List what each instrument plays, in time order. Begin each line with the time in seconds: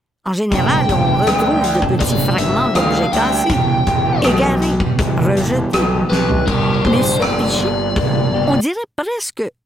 0.51 picked electric bass G1, clean electric guitar G3 A#3 D4 G4, lead electric guitar G5, kick, closed hi-hat
0.88 picked electric bass G1, clean electric guitar G3 A#3 D4 G4, kick, closed hi-hat
1.07 clean electric guitar A#3 D4 G4
1.25 picked electric bass D2, clean electric guitar G3 A#3 D4 G4, cross-stick, closed hi-hat
1.44 clean electric guitar A#3 D4 G4
1.64 closed hi-hat
1.81 clean electric guitar A#3 D4 G4, kick
2.00 picked electric bass G1, lead electric guitar D5, kick, closed hi-hat
2.36 picked electric bass G1, clean electric guitar G3 A#3 D4 G4, lead electric guitar E5, closed hi-hat
2.73 picked electric bass D2, clean electric guitar G3 A#3 D4 G4, lead electric guitar F5, cross-stick, closed hi-hat
2.91 clean electric guitar A#3 D4 G4
3.11 picked electric bass D2, clean electric guitar G3 A#3 D4 G4, lead electric guitar G5, closed hi-hat
3.31 clean electric guitar A#3 D4 G4
3.49 picked electric bass E1, clean electric guitar E2 B2 E3 G3 B3 G4, kick, closed hi-hat
3.86 picked electric bass E1, clean electric guitar E3 G3 B3 G4, kick, closed hi-hat
4.05 clean electric guitar E3 G3 B3 G4
4.22 picked electric bass B1, clean electric guitar E2 B2 E3 G3 B3 G4, cross-stick, closed hi-hat
4.42 clean electric guitar E3 G3 B3 G4
4.61 muted clean electric guitar stroke, closed hi-hat
4.80 clean electric guitar E3 G3 B3 G4, kick
4.99 picked electric bass E1, kick, closed hi-hat
5.35 picked electric bass E1, clean electric guitar E3 G3 B3 G4, closed hi-hat
5.72 picked electric bass B1, clean electric guitar E2 B2 E3 G3 B3 G4, cross-stick, closed hi-hat
5.90 clean electric guitar E3 G3 B3 G4
6.09 picked electric bass B1, clean electric guitar E3 G3 B3 G4, lead electric guitar B4, snare
6.28 clean electric guitar E3 G3 B3 G4, floor tom
6.47 picked electric bass G1, clean electric guitar G2, lead electric guitar A#4, kick, crash
6.84 picked electric bass G1, clean electric guitar G4, lead electric guitar C5, kick
7.21 picked electric bass G1, clean electric guitar A#3, lead electric guitar D5, cross-stick, open hi-hat
7.59 picked electric bass G1, clean electric guitar G3, lead electric guitar D5
7.96 picked electric bass G1, clean electric guitar A#3, kick, open hi-hat
8.32 picked electric bass G1, clean electric guitar G4